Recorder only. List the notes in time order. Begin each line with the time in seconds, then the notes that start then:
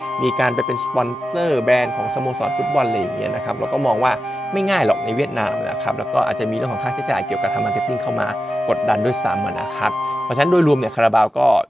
0.01 C6
1.21 D#5
1.81 A5
1.86 G5
2.41 F5
3.03 D#5
3.63 D#5
4.22 G5
4.84 F5
5.45 D#5
6.05 D#5
6.66 G5
7.27 F5
7.88 D#5
8.48 D#5
9.09 G5
9.55 A#5
9.70 C6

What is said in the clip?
มีการไปเป็นสปอนเซอร์แบรนด์ของสโมสรฟุตบอลอะไรอย่างเงี้ยนะครับ เราก็มองว่า ไม่ง่ายหรอกในเวียดนามนะครับ แล้วก็อาจจะมีเรื่องของค่าใช้จ่ายเกี่ยวกับทำ marketing เข้ามา กดดันด้วยซ้ำนะครับเพราะฉะนั้นโดยรวมเนี่ยคาราบาวก็